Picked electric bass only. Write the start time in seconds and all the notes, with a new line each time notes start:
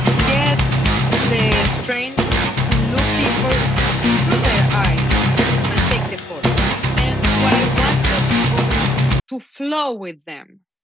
0.06 C1
0.19 D1
0.33 C1
0.46 C1
0.59 C1
0.73 C1
0.86 G#1
0.99 C1
1.12 C1
1.25 C1
1.38 C1
1.52 F1
1.65 C1
2.18 C1
2.32 C1
2.45 muted picked electric bass stroke
2.58 C1
2.72 C1
2.99 G#1
3.24 A#1
3.38 C1
3.52 C1
3.64 C1
3.78 C1
3.91 C1
4.04 A#1
4.17 C1
4.30 C1
4.45 D1
4.57 C1
4.71 C1
4.85 C1
4.97 C1
5.12 G#1
5.24 C1
5.37 C1
5.50 C1
5.63 C1
5.78 F1
5.91 C1
6.44 C1
6.58 C1
6.70 muted picked electric bass stroke
6.84 C1
6.98 C1
7.25 G#1
7.51 A#1
7.65 C1
7.78 C1
7.92 C1
8.05 C1
8.19 C1
8.30 A#1
8.44 C1
8.59 C1
8.72 D1
8.85 C1
8.98 C1
9.12 C1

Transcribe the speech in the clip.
get the strength to look people through their eyes and take the photo. And what I wanted was to flow with them,